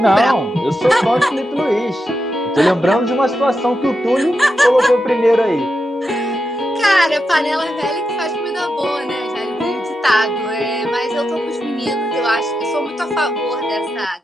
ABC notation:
X:1
M:4/4
L:1/8
Q:1/4=119
K:B
V:1 name="Clean electric guitar"
G2 z F2 z F2 | E2 D E4 F- | F3 B A4 | G6- G G- |
G2 z F F2 F2 | G2 G A4 G- | G3 z G4 |]
V:2 name="Clean electric guitar"
[B,F] [B,G] [DA] [DB] [DB] [B,G] [DA]2 | [B,G] [CA] [B,G] [A,F] [B,G] [A,F] [B,G]2 | [B,F] [B,G] [DA] [DB] [DB] [B,G] [CA]2 | [A,F] [B,G] [CA] [Ec] [Fc] [CA] [DB]2 |
[B,F] [B,G] [DA] [DB] [DB] [B,G] [DA]2 | [B,G] [B,G] [B,F] [B,G] [A,F] [B,G] [A,F]2 | [EB] [DB] [EA] [B,G]2 [DB] [EA] [B,G] |]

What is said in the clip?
Não, bravo. eu sou fã do Felipe Luiz. Eu tô lembrando de uma situação que o Túlio colocou primeiro aí. Cara, panela velha que faz comida boa, né? Já vi o ditado. É, mas eu tô com os meninos, eu acho, eu sou muito a favor dessa,